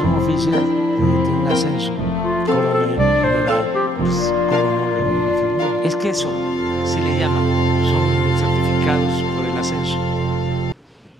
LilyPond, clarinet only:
\new Staff \with { instrumentName = "Clarinet" } { \time 4/4 \key f \major \tempo 4 = 110 e'1 | r8 f'8 a'8 a'8 d''8 c''8 a'8 g'8 | f'1 | f'1~ |
f'1 | }